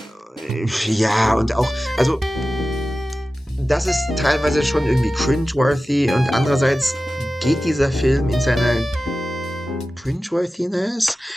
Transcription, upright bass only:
1.23 2.31 C2 medium
2.36 3.43 C2 medium
3.47 4.55 C2 medium
4.59 5.53 C2 medium
5.57 muted upright bass stroke soft
5.70 6.78 F2 medium
6.81 7.76 F2 medium
7.79 7.92 D#2 medium
7.93 9.01 C2 medium
9.06 10.00 F2 medium
10.04 10.16 D2 medium

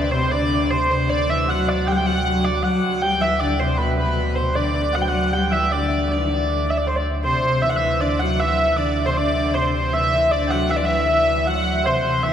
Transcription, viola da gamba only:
0.00 0.11 D3 medium
0.13 0.31 C3 medium
0.33 0.73 D3 medium
0.71 0.89 C3 medium
0.90 1.10 C3 medium
1.08 1.27 D3 medium
1.28 1.46 E3 medium
1.47 1.88 F#3 medium
1.87 2.06 G3 medium
2.05 2.24 F#3 medium
2.25 2.60 F#3 medium
2.63 3.03 F#3 medium
3.01 3.22 G3 medium
3.21 3.40 E3 medium
3.41 3.59 D3 medium
3.60 3.78 C3 medium
3.79 3.97 B2 medium
4.00 4.52 B2 medium
4.56 4.73 D3 medium
4.75 4.83 D3 medium
4.95 5.07 F#3 medium
5.08 5.30 F#3 medium
5.33 5.53 G3 medium
5.51 5.70 E3 medium
5.70 6.06 D3 medium
6.09 6.19 D3 medium
6.17 6.27 E3 medium
6.26 6.36 D3 medium
6.34 6.44 E3 medium
6.42 6.69 D3 medium
7.24 7.42 C3 medium
7.43 7.64 C3 medium
7.62 7.76 E3 medium
7.77 8.02 E3 medium
8.01 8.23 D3 medium
8.21 8.41 F#3 medium
8.40 8.79 E3 medium
8.77 9.06 D3 medium
9.06 9.11 C3 medium
9.16 9.34 D3 medium
9.36 9.57 D3 medium
9.55 9.95 C3 medium
9.93 10.12 E3 medium
10.13 10.31 E3 medium
10.32 10.53 D3 medium
10.51 10.72 F#3 medium
10.70 10.83 E3 medium
10.84 11.07 E3 medium
11.08 11.48 E3 medium
11.46 11.75 F#3 medium
11.85 12.03 C3 medium
12.04 12.22 C3 medium
12.24 12.33 E3 medium

